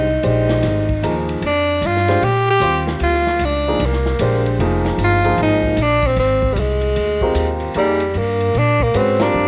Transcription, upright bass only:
Already playing: C2
0.23 A#1
0.63 G#1
1.03 D#2
1.42 F2
1.82 G2
2.21 A#2
2.60 D#2
3.00 D2
3.39 C#2
3.80 C2
4.19 A#1
4.59 F1
4.98 G1
5.38 G#1
5.77 A#1
6.17 G#1
6.56 C2
6.96 D2
7.35 D#2
7.75 F2
8.15 G2
8.54 A#2
8.94 G#2
9.34 G2

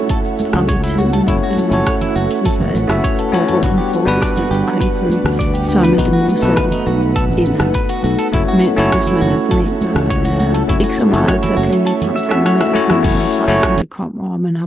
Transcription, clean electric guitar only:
0.10 A4
0.69 C#5
0.84 E4
0.98 F#4
1.13 A4
1.28 E4
1.43 F#4
1.73 A4
1.87 C#5
2.01 E4
2.16 F#4
2.46 A4
3.04 C#5
3.19 A4
3.33 F#4
3.48 A4
3.63 F#4
3.78 G4
4.07 B4
4.22 D5
4.36 F#4
4.51 G4
4.81 B4
5.39 D5
5.54 G4
5.69 G4
5.83 B4
5.98 D#4
6.13 F#4
6.42 A4
6.56 B4
6.72 D#4
6.87 F#4
7.16 A4
7.75 B4
7.89 F#4
8.04 F#4
8.19 A4
8.34 E4
8.48 F#4
8.78 A4
8.93 C#5
9.07 E4
9.21 F#4
9.51 A4
10.10 C#5
10.25 F#4
10.40 F#4
10.54 A4
10.69 E4
10.84 F#4
11.13 A4
11.28 C#5
11.43 E4
11.57 F#4
11.86 A4
12.16 E5
12.30 E5
12.46 C#5
12.61 E5
12.75 C#5
12.90 E4

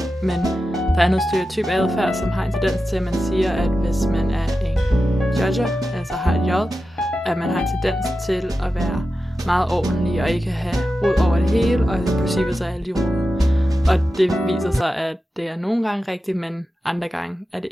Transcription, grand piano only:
0.00 C5
0.30 F#5
0.43 F#3 A3 C4 E4 E5
0.74 F#5
1.18 G#5
1.33 A5
1.64 F#5
1.77 F#3 A3 C4 F4
2.00 D#5
2.08 E5
2.54 D5
2.68 C#5
3.12 G3 B3 C#4 E4
3.56 G3 A#3 C#4 E4
4.00 G3 A#3 C#4 E4
4.48 C#5
4.76 B4
4.90 F#3 A3 C#4 D4
5.20 C#5
5.35 F#3 A3 C#4 D4
5.65 D5
6.10 F#5
6.25 F#3 G#3 B3 D4
6.98 G#5
7.13 E5
7.44 E3 G3 B3 C#4 F#5
7.59 G5
7.88 F#5
8.04 E5
8.78 F#3 G#3 B3 D4
9.82 F#3 G#3 B3 D4
10.76 B4
11.04 C#5
11.17 E3 G3 B3 C#4
11.61 F#3 A3 C4 E4
12.06 F#3 A3 C4 D4 A4
12.37 B4
12.95 G3 B3 C#4 E4
14.29 G3 B3 D4 F#4 E5
14.61 G4
14.77 B4

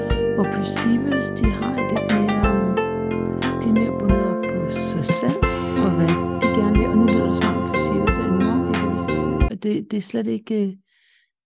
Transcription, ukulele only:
Already playing: A#4 D5
0.10 A#4
0.44 G4
0.78 D4
1.11 D5
1.43 F4
1.62 G4
1.78 C5
1.96 D5
2.11 F4
2.28 G4
2.44 A4
2.77 A4
3.11 F4
3.44 C4
3.76 C5
4.09 F4
4.43 C5
4.76 F4
5.09 C5
5.42 A4 C5
5.76 C4
6.09 F4
6.42 C5
6.75 F4
7.08 C5
7.41 F4
7.74 C5
8.07 A4 C5
8.40 C4
8.74 F4
9.08 C5
9.40 F4

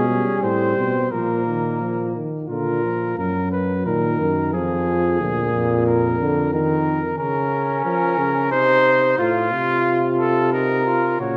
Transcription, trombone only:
0.08 G3
1.12 F3
1.46 D#3
1.81 F3
2.15 D#3
2.50 D3
2.84 F3
3.18 F#3
3.86 D#3
4.53 F3
5.21 A#2
6.19 D3
6.52 D#3
7.18 C#3
7.84 F3
8.17 C#3
8.51 C3
9.18 A2
9.51 C3
11.21 C#3

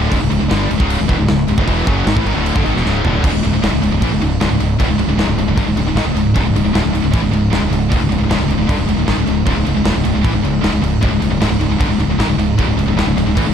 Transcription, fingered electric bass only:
Already playing: D1
0.12 C#1
0.22 C#1
0.32 C#1
0.42 C#1
0.51 G1
0.71 C#1
0.80 C#1
1.01 C#1
1.09 E1
1.20 C#1
1.30 C#1
1.49 C#1
1.57 D1
1.68 E1
1.87 F#1
2.07 G#1
2.16 A1
2.26 G#1
2.37 D1
2.56 G1
2.67 G#1
2.77 E1
2.87 C#1
3.06 D1
3.23 C#1
3.34 C#1
3.44 C#1
3.54 C#1
3.63 D1
3.73 C#1
3.83 C#1
3.92 C#1
4.02 A1
4.12 C#1
4.23 C#1
4.41 C#1
4.50 C#1
4.61 C#1
4.80 D1
4.88 C#1
4.98 C#1
5.07 C#1
5.18 C#1
5.27 C#1
5.38 C#1
5.47 C#1
5.57 G1
5.66 C#1
5.76 C#1
5.85 C#1
5.95 G#1
6.05 C#1
6.14 C#1
6.36 C#1
6.45 C#1
6.55 C#1
6.65 C#1
6.76 D1
6.86 C#1
6.94 C#1
7.05 C#1
7.14 A1
7.23 C#1
7.33 C#1
7.53 C#1
7.62 C#1
7.71 C#1
7.92 D1
8.01 C#1
8.10 C#1
8.20 C#1
8.29 C#1
8.40 C#1
8.48 C#1
8.58 C#1
8.69 G1
8.79 C#1
8.88 C#1
8.98 C#1
9.08 G#1
9.18 C#1
9.28 C#1
9.47 C#1
9.57 C#1
9.66 C#1
9.77 C#1
9.85 D1
9.95 C#1
10.06 C#1
10.16 C#1
10.24 A1
10.34 C#1
10.44 C#1
10.63 C#1
10.73 C#1
10.83 C#1
11.03 D1
11.12 C#1
11.21 C#1
11.30 C#1
11.41 C#1
11.50 C#1
11.60 C#1
11.69 C#1
11.80 G1
11.88 C#1
11.98 C#1
12.08 C#1
12.18 G#1
12.27 C#1
12.37 C#1
12.59 C#1
12.66 C#1
12.77 C#1
12.86 C#1
12.96 D1
13.07 C#1
13.16 C#1
13.27 C#1
13.37 A1
13.47 C#1

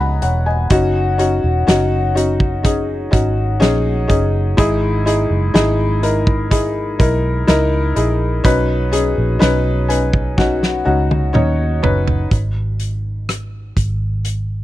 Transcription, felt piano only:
Already playing: B3 D#4 G#4 B4 C#5 D#5 G#5 A#5
0.00 F#5 B5
0.22 C#5 F#5
0.46 D#5 G#5
0.71 C#4 D#4 F#4
1.18 C#4 D#4 F#4
1.67 C#4 D#4 F#4
2.15 C#4 D#4 F#4
2.63 C#4 D#4 G#4
3.11 C#4 D#4 F#4
3.60 C#4 D#4 G#4
4.08 C#4 D#4 G#4
4.57 G#2 D#4 E4 G#4
5.06 D#4 E4 G#4
5.54 D#4 E4 G#4
6.03 D#4 E4 A#4
6.50 D#4 E4 G#4
6.99 D#4 E4 A#4
7.47 D#4 E4 A#4
7.96 D#4 E4 G#4
8.44 B2 C#4 D#4 B4
8.92 C#4 D#4 G#4
9.39 C#4 D#4 B4
9.88 C#4 D#4 B4 G#5
10.37 C#4 D#4 F#4 F#5
10.85 C#4 D#4 F#4 F#5
11.33 C#4 D#4 C#5 D#5
11.82 C#4 D#4 B4 C#5

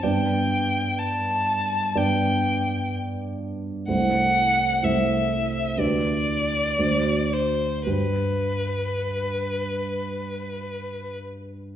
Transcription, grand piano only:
0.03 G2 B3 D4 D5
1.95 G2 B3 D4 D5
3.88 C2 A3 E4 C5
4.82 C2 A3 E4 C5
5.78 D2 D4 G4 B4
6.79 D2 D4 F#4 C5
7.87 G2 D4 G4 B4

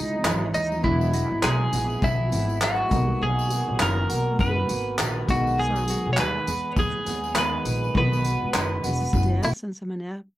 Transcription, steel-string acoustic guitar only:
Already playing: G#3 D#4 E4
0.23 E3 G#3 D#4 E4
0.82 E2 B2 F#3 G#3 B3 E4
1.11 F#3 G#3 B3 E4
1.42 F#3 G#3 B3 E4
1.71 F#3 G#3 B3 E4
2.30 F#3 G#3 B3 E4
2.60 F#3 G#3 B3 E4
2.90 B2 D#3 A#3 B3 F#4
3.50 A#3 B3 F#4
3.79 D#3 A#3 B3 F#4
4.09 A#3 B3 F#4
4.68 A#3 B3 F#4
4.98 D#3 A#3 B3 F#4
5.27 B2 D#3 G#3 B3 G#4
5.87 G#3 B3 G#4
6.16 D#3 G#3 B3 G#4
6.46 G#3 B3 G#4
7.05 G#3 B3 G#4
7.34 D#3 G#3 B3 G#4
7.94 B2 D#3 G#3 B3 F#4
8.24 G#3 B3 F#4
8.54 D#3 G#3 B3 F#4
8.83 G#3 B3 F#4
9.42 G#3 B3 F#4

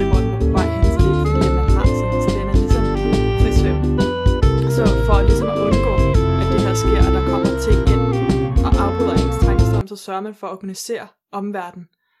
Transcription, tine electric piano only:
0.13 A2 A#3 C#4 G4 A4
0.40 A#3 C#4 G4 A4
0.83 A#3 C#4 G4 A#4
1.00 D3 C4 D4 F4 A4
1.34 C4 D4 F4 C5
1.69 C4 D4 F4 G4
1.85 C4 D4 F4 A4
2.12 C4 D4 F4 C5
2.54 C4 D4 F4 A4
2.71 G2 B3 D4 F4 G4
3.04 B3 D4 F4 A4
3.40 B3 D4 F4 A4
3.56 B3 D4 F4 A4
3.83 B3 D4 F4 G4
4.26 B3 D4 F4 G4
4.42 C3 C4 E4 G4 A#4
4.77 C4 E4 G4 C5
5.12 C4 E4 G4 A#4
5.28 C4 E4 G4 A#4
5.55 C4 E4 G4 A4
5.99 C4 E4 G4 A#4
6.15 C4 E4 F4 A4
6.50 C4 E4 F4 C5
6.84 C4 E4 F4 G4
7.01 C4 E4 F4 A4
7.27 C4 E4 F4 C5
7.70 C4 E4 F4 G4
7.87 A#2 C4 C#4 F4 A#4
8.22 C4 C#4 F4 G4
8.56 C4 C#4 F4 A#4
8.72 C4 C#4 F4 C5
9.00 C4 C#4 F4 A#4
9.42 C4 C#4 F4 A#4
9.59 A2 C4 E4 F4 A4

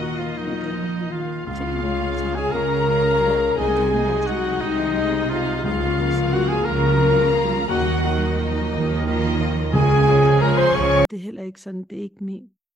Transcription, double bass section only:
1.47 C#2
2.52 C#2
3.57 C2
4.61 C2
5.65 C#2
6.67 C#2
7.70 D#2
8.73 D#2
9.75 C#2
10.75 C#2

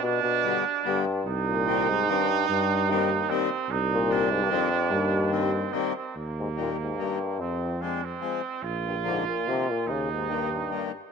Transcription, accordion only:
0.44 D3 G3 B3
0.85 D3 G3 B3
1.67 D#3 G3 C4
2.09 D#3 G3 C4
2.90 D#3 G3 C4
3.29 D#3 G3 C4
4.09 D#3 G3 C4
4.49 D#3 G3 C4
5.31 D#3 G3 C4
5.72 D#3 G3 C4
6.56 D#3 G3 A#3
6.98 D#3 G3 A#3
7.81 F3 G#3 C4
8.21 F3 G#3 C4
9.03 D3 F3 A#3
9.45 D3 F3 A#3
10.29 D#3 G3 A#3
10.70 D#3 G3 A#3

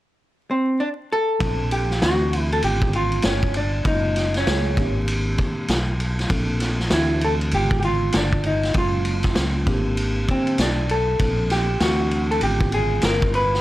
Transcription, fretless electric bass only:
1.41 A#1
2.02 D2
2.63 G#1
3.24 G1
3.85 F#1
4.47 C#2
4.77 G#1
5.69 B1
6.30 A#1
6.92 D2
7.53 G#1
8.14 G1
8.75 F#1
9.37 C#2
9.67 G#1
10.58 B1
11.19 A#1
11.80 D2
12.42 G#1
13.03 G1

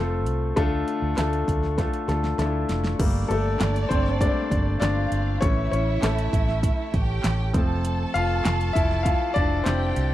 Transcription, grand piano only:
Already playing: A3 C4 F4 A4 C5
0.56 D3 A3 D4 F4 A4
1.17 A3 D4 F4 A4
1.78 A3 D4 F4 A4
2.08 A3 D4 F4 A4
2.39 A3 D4 E4 A4
2.45 F4
2.99 G3 A3 A#3
3.28 A3 A4
3.89 C4 C5
4.21 G3 A3 A#3 D4 D5
4.80 D4 D5
5.41 E3 A3 C#4 C#5
5.72 C#4 C#5
6.03 A3 A4
7.54 F3 A3 C4
8.14 F4 F5
8.73 E4 E5
9.03 F4 F5
9.34 D4 D5
9.64 C5
9.68 C4

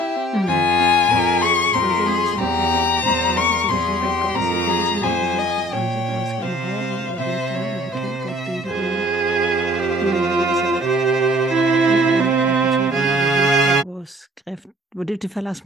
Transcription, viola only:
0.00 E4
0.16 C4
0.33 G3
0.48 C4
0.79 C4
1.11 C4
1.43 C4
1.75 C4
2.08 C4
2.40 C4
2.73 C4
3.05 C4
3.37 C4
3.70 C4
4.02 C4
4.34 C4
4.68 C4
5.03 C4
5.37 C4
5.73 C#4
6.08 C#4
6.43 C4
6.80 C4
7.18 C4
7.56 C4
7.94 C4
8.31 C4
8.69 G#4
9.78 G4
10.12 F4
10.83 G4
11.52 E4
12.20 C4
12.93 G#4

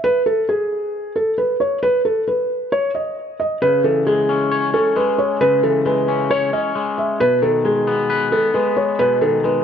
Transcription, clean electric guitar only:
3.62 C#3
3.84 E3
4.07 G#3
4.29 C#4
4.51 C#5
4.74 C#4
4.96 G#3
5.41 C#3
5.63 E3
5.86 G#3
6.08 C#4
6.31 C#5
6.53 C#4
6.75 G#3
7.20 B2
7.42 D#3
7.65 G#3
7.87 B3
8.10 B4
8.32 B3
8.55 G#3
8.99 B2
9.22 D#3
9.44 G#3

